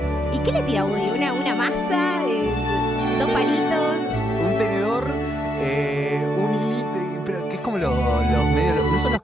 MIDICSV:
0, 0, Header, 1, 6, 480
1, 0, Start_track
1, 0, Key_signature, 2, "major"
1, 0, Tempo, 821918
1, 11, Time_signature, 3, 2, 24, 8
1, 2410, Tempo, 914634
1, 3850, Tempo, 938967
1, 5029, End_track
2, 0, Start_track
2, 0, Title_t, "Violin section"
2, 0, Program_c, 0, 48
2, 7, Note_on_c, 0, 74, 59
2, 488, Note_off_c, 0, 74, 0
2, 510, Note_on_c, 0, 78, 68
2, 970, Note_off_c, 0, 78, 0
2, 972, Note_on_c, 0, 74, 70
2, 1435, Note_on_c, 0, 81, 74
2, 1443, Note_off_c, 0, 74, 0
2, 1749, Note_off_c, 0, 81, 0
2, 1761, Note_on_c, 0, 79, 72
2, 2077, Note_off_c, 0, 79, 0
2, 2081, Note_on_c, 0, 78, 70
2, 2413, Note_off_c, 0, 78, 0
2, 2414, Note_on_c, 0, 76, 64
2, 2884, Note_off_c, 0, 76, 0
2, 2890, Note_on_c, 0, 76, 57
2, 3364, Note_off_c, 0, 76, 0
2, 3377, Note_on_c, 0, 74, 41
2, 3852, Note_off_c, 0, 74, 0
2, 4105, Note_on_c, 0, 74, 44
2, 4212, Note_off_c, 0, 74, 0
2, 4219, Note_on_c, 0, 76, 51
2, 4333, Note_off_c, 0, 76, 0
2, 4338, Note_on_c, 0, 78, 76
2, 4815, Note_on_c, 0, 83, 86
2, 4826, Note_off_c, 0, 78, 0
2, 5029, Note_off_c, 0, 83, 0
2, 5029, End_track
3, 0, Start_track
3, 0, Title_t, "Violin section"
3, 0, Program_c, 1, 48
3, 0, Note_on_c, 1, 71, 40
3, 21, Note_on_c, 1, 57, 41
3, 131, Note_off_c, 1, 57, 0
3, 141, Note_on_c, 1, 62, 38
3, 259, Note_on_c, 1, 66, 44
3, 261, Note_off_c, 1, 62, 0
3, 380, Note_off_c, 1, 66, 0
3, 390, Note_on_c, 1, 62, 46
3, 478, Note_off_c, 1, 71, 0
3, 504, Note_off_c, 1, 62, 0
3, 509, Note_on_c, 1, 69, 54
3, 510, Note_on_c, 1, 57, 45
3, 623, Note_off_c, 1, 57, 0
3, 642, Note_on_c, 1, 62, 43
3, 746, Note_off_c, 1, 62, 0
3, 753, Note_on_c, 1, 66, 48
3, 859, Note_off_c, 1, 66, 0
3, 865, Note_on_c, 1, 62, 44
3, 973, Note_off_c, 1, 62, 0
3, 985, Note_on_c, 1, 57, 50
3, 1091, Note_off_c, 1, 57, 0
3, 1103, Note_on_c, 1, 62, 45
3, 1210, Note_off_c, 1, 62, 0
3, 1229, Note_on_c, 1, 66, 48
3, 1334, Note_off_c, 1, 66, 0
3, 1346, Note_on_c, 1, 62, 50
3, 1444, Note_off_c, 1, 69, 0
3, 1453, Note_off_c, 1, 62, 0
3, 1464, Note_on_c, 1, 66, 58
3, 1471, Note_on_c, 1, 69, 60
3, 2400, Note_off_c, 1, 66, 0
3, 2403, Note_off_c, 1, 69, 0
3, 2429, Note_on_c, 1, 69, 48
3, 2431, Note_on_c, 1, 67, 49
3, 2888, Note_off_c, 1, 69, 0
3, 2889, Note_off_c, 1, 67, 0
3, 2904, Note_on_c, 1, 69, 36
3, 2908, Note_on_c, 1, 66, 37
3, 3371, Note_off_c, 1, 69, 0
3, 3378, Note_off_c, 1, 66, 0
3, 3382, Note_on_c, 1, 69, 39
3, 3384, Note_on_c, 1, 66, 37
3, 4210, Note_off_c, 1, 69, 0
3, 4211, Note_off_c, 1, 66, 0
3, 4335, Note_on_c, 1, 71, 65
3, 4560, Note_off_c, 1, 71, 0
3, 4587, Note_on_c, 1, 69, 52
3, 4829, Note_off_c, 1, 69, 0
3, 4835, Note_on_c, 1, 66, 55
3, 5029, Note_off_c, 1, 66, 0
3, 5029, End_track
4, 0, Start_track
4, 0, Title_t, "Viola section"
4, 0, Program_c, 2, 48
4, 0, Note_on_c, 2, 62, 41
4, 7, Note_on_c, 2, 54, 45
4, 1414, Note_off_c, 2, 54, 0
4, 1417, Note_off_c, 2, 62, 0
4, 1438, Note_on_c, 2, 57, 58
4, 1444, Note_on_c, 2, 62, 56
4, 2387, Note_off_c, 2, 57, 0
4, 2389, Note_off_c, 2, 62, 0
4, 2414, Note_on_c, 2, 61, 46
4, 2415, Note_on_c, 2, 57, 44
4, 2881, Note_off_c, 2, 57, 0
4, 2890, Note_off_c, 2, 61, 0
4, 2894, Note_on_c, 2, 62, 37
4, 2895, Note_on_c, 2, 57, 39
4, 3366, Note_off_c, 2, 57, 0
4, 3375, Note_off_c, 2, 62, 0
4, 3379, Note_on_c, 2, 57, 37
4, 3381, Note_on_c, 2, 62, 38
4, 4209, Note_off_c, 2, 57, 0
4, 4209, Note_off_c, 2, 62, 0
4, 4578, Note_on_c, 2, 69, 50
4, 4581, Note_on_c, 2, 62, 49
4, 5029, Note_off_c, 2, 62, 0
4, 5029, Note_off_c, 2, 69, 0
4, 5029, End_track
5, 0, Start_track
5, 0, Title_t, "Cello section"
5, 0, Program_c, 3, 48
5, 7, Note_on_c, 3, 50, 47
5, 417, Note_off_c, 3, 50, 0
5, 1441, Note_on_c, 3, 47, 57
5, 2388, Note_off_c, 3, 47, 0
5, 2407, Note_on_c, 3, 45, 46
5, 2877, Note_off_c, 3, 45, 0
5, 2886, Note_on_c, 3, 50, 38
5, 4200, Note_off_c, 3, 50, 0
5, 4335, Note_on_c, 3, 38, 60
5, 4768, Note_off_c, 3, 38, 0
5, 4824, Note_on_c, 3, 38, 56
5, 5029, Note_off_c, 3, 38, 0
5, 5029, End_track
6, 0, Start_track
6, 0, Title_t, "Double bass section"
6, 0, Program_c, 4, 48
6, 5, Note_on_c, 4, 38, 51
6, 401, Note_off_c, 4, 38, 0
6, 1432, Note_on_c, 4, 35, 58
6, 1889, Note_off_c, 4, 35, 0
6, 2401, Note_on_c, 4, 33, 44
6, 2863, Note_off_c, 4, 33, 0
6, 2877, Note_on_c, 4, 38, 36
6, 3346, Note_off_c, 4, 38, 0
6, 4328, Note_on_c, 4, 38, 65
6, 4764, Note_off_c, 4, 38, 0
6, 4820, Note_on_c, 4, 38, 60
6, 5029, Note_off_c, 4, 38, 0
6, 5029, End_track
0, 0, End_of_file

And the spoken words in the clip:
¿Y qué le tira a Woody? ¿Una, una masa? Eh, ¿Dos Sí, palitos? Un tenedor, eh, un hilito, eh, pero que es como lo- los medios, lo- ¿no son los